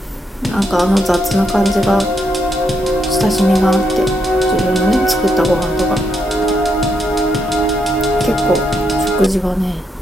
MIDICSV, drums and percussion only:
0, 0, Header, 1, 2, 480
1, 0, Start_track
1, 0, Tempo, 344828
1, 626, Time_signature, 4, 2, 24, 8
1, 12897, End_track
2, 0, Start_track
2, 0, Title_t, "Drums"
2, 624, Note_on_c, 9, 36, 105
2, 625, Note_on_c, 9, 42, 71
2, 763, Note_off_c, 9, 36, 0
2, 764, Note_off_c, 9, 42, 0
2, 864, Note_on_c, 9, 42, 85
2, 1003, Note_off_c, 9, 42, 0
2, 1106, Note_on_c, 9, 42, 74
2, 1245, Note_off_c, 9, 42, 0
2, 1346, Note_on_c, 9, 42, 88
2, 1485, Note_off_c, 9, 42, 0
2, 1586, Note_on_c, 9, 42, 74
2, 1726, Note_off_c, 9, 42, 0
2, 1825, Note_on_c, 9, 36, 95
2, 1826, Note_on_c, 9, 42, 88
2, 1965, Note_off_c, 9, 36, 0
2, 1966, Note_off_c, 9, 42, 0
2, 2068, Note_on_c, 9, 42, 72
2, 2207, Note_off_c, 9, 42, 0
2, 2308, Note_on_c, 9, 42, 88
2, 2447, Note_off_c, 9, 42, 0
2, 2545, Note_on_c, 9, 36, 106
2, 2548, Note_on_c, 9, 42, 74
2, 2685, Note_off_c, 9, 36, 0
2, 2687, Note_off_c, 9, 42, 0
2, 2785, Note_on_c, 9, 42, 83
2, 2924, Note_off_c, 9, 42, 0
2, 3027, Note_on_c, 9, 42, 72
2, 3167, Note_off_c, 9, 42, 0
2, 3266, Note_on_c, 9, 42, 89
2, 3405, Note_off_c, 9, 42, 0
2, 3508, Note_on_c, 9, 42, 71
2, 3647, Note_off_c, 9, 42, 0
2, 3745, Note_on_c, 9, 36, 99
2, 3746, Note_on_c, 9, 42, 84
2, 3884, Note_off_c, 9, 36, 0
2, 3886, Note_off_c, 9, 42, 0
2, 3986, Note_on_c, 9, 42, 70
2, 4125, Note_off_c, 9, 42, 0
2, 4226, Note_on_c, 9, 42, 86
2, 4365, Note_off_c, 9, 42, 0
2, 4465, Note_on_c, 9, 36, 112
2, 4466, Note_on_c, 9, 42, 69
2, 4605, Note_off_c, 9, 36, 0
2, 4605, Note_off_c, 9, 42, 0
2, 4707, Note_on_c, 9, 42, 78
2, 4847, Note_off_c, 9, 42, 0
2, 4948, Note_on_c, 9, 42, 71
2, 5087, Note_off_c, 9, 42, 0
2, 5187, Note_on_c, 9, 42, 86
2, 5326, Note_off_c, 9, 42, 0
2, 5428, Note_on_c, 9, 42, 71
2, 5567, Note_off_c, 9, 42, 0
2, 5666, Note_on_c, 9, 36, 102
2, 5668, Note_on_c, 9, 42, 83
2, 5805, Note_off_c, 9, 36, 0
2, 5807, Note_off_c, 9, 42, 0
2, 5908, Note_on_c, 9, 42, 70
2, 6047, Note_off_c, 9, 42, 0
2, 6147, Note_on_c, 9, 42, 84
2, 6286, Note_off_c, 9, 42, 0
2, 6385, Note_on_c, 9, 36, 110
2, 6387, Note_on_c, 9, 42, 69
2, 6524, Note_off_c, 9, 36, 0
2, 6527, Note_off_c, 9, 42, 0
2, 6625, Note_on_c, 9, 42, 81
2, 6764, Note_off_c, 9, 42, 0
2, 6864, Note_on_c, 9, 42, 67
2, 7003, Note_off_c, 9, 42, 0
2, 7105, Note_on_c, 9, 42, 82
2, 7244, Note_off_c, 9, 42, 0
2, 7346, Note_on_c, 9, 42, 67
2, 7485, Note_off_c, 9, 42, 0
2, 7584, Note_on_c, 9, 36, 101
2, 7585, Note_on_c, 9, 42, 84
2, 7723, Note_off_c, 9, 36, 0
2, 7724, Note_off_c, 9, 42, 0
2, 7824, Note_on_c, 9, 42, 66
2, 7963, Note_off_c, 9, 42, 0
2, 8063, Note_on_c, 9, 42, 80
2, 8202, Note_off_c, 9, 42, 0
2, 8304, Note_on_c, 9, 36, 107
2, 8305, Note_on_c, 9, 42, 66
2, 8443, Note_off_c, 9, 36, 0
2, 8444, Note_off_c, 9, 42, 0
2, 8545, Note_on_c, 9, 42, 80
2, 8684, Note_off_c, 9, 42, 0
2, 8784, Note_on_c, 9, 42, 73
2, 8924, Note_off_c, 9, 42, 0
2, 9023, Note_on_c, 9, 42, 83
2, 9162, Note_off_c, 9, 42, 0
2, 9265, Note_on_c, 9, 42, 70
2, 9404, Note_off_c, 9, 42, 0
2, 9504, Note_on_c, 9, 42, 81
2, 9505, Note_on_c, 9, 36, 97
2, 9643, Note_off_c, 9, 42, 0
2, 9644, Note_off_c, 9, 36, 0
2, 9745, Note_on_c, 9, 42, 67
2, 9884, Note_off_c, 9, 42, 0
2, 9986, Note_on_c, 9, 42, 83
2, 10125, Note_off_c, 9, 42, 0
2, 10225, Note_on_c, 9, 36, 99
2, 10225, Note_on_c, 9, 42, 71
2, 10364, Note_off_c, 9, 36, 0
2, 10364, Note_off_c, 9, 42, 0
2, 10465, Note_on_c, 9, 42, 83
2, 10604, Note_off_c, 9, 42, 0
2, 10706, Note_on_c, 9, 42, 75
2, 10845, Note_off_c, 9, 42, 0
2, 10944, Note_on_c, 9, 42, 90
2, 11083, Note_off_c, 9, 42, 0
2, 11184, Note_on_c, 9, 42, 77
2, 11324, Note_off_c, 9, 42, 0
2, 11424, Note_on_c, 9, 42, 88
2, 11425, Note_on_c, 9, 36, 96
2, 11564, Note_off_c, 9, 36, 0
2, 11564, Note_off_c, 9, 42, 0
2, 11665, Note_on_c, 9, 42, 73
2, 11805, Note_off_c, 9, 42, 0
2, 11906, Note_on_c, 9, 42, 83
2, 12045, Note_off_c, 9, 42, 0
2, 12145, Note_on_c, 9, 36, 105
2, 12146, Note_on_c, 9, 42, 74
2, 12284, Note_off_c, 9, 36, 0
2, 12285, Note_off_c, 9, 42, 0
2, 12385, Note_on_c, 9, 42, 87
2, 12524, Note_off_c, 9, 42, 0
2, 12625, Note_on_c, 9, 42, 74
2, 12764, Note_off_c, 9, 42, 0
2, 12897, End_track
0, 0, End_of_file